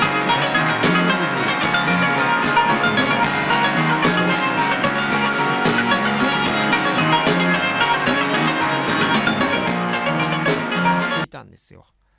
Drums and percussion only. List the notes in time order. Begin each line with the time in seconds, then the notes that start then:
0.03 kick, ride
0.31 ride
0.57 ride
0.84 kick, snare, ride
1.10 ride
1.37 ride
1.63 kick, ride
1.90 ride
2.18 ride
2.44 kick, snare
2.71 high tom
2.85 mid tom
2.99 mid tom
3.12 floor tom
3.24 kick, splash, crash
3.52 ride
3.78 ride
4.04 kick, snare, ride
4.31 ride
4.58 ride
4.85 kick, ride
5.12 ride
5.39 ride
5.65 kick, snare, ride
5.92 ride
6.19 ride
6.45 kick, ride
6.72 ride
7.00 ride
7.27 kick, snare, ride
7.54 ride
7.80 ride
8.07 kick, ride
8.34 ride
8.61 ride
8.88 kick, snare
9.01 snare
9.14 high tom
9.27 mid tom
9.41 mid tom
9.54 floor tom
9.67 kick, closed hi-hat
9.94 closed hi-hat
10.21 kick, closed hi-hat
10.48 snare, closed hi-hat
10.75 closed hi-hat
11.01 closed hi-hat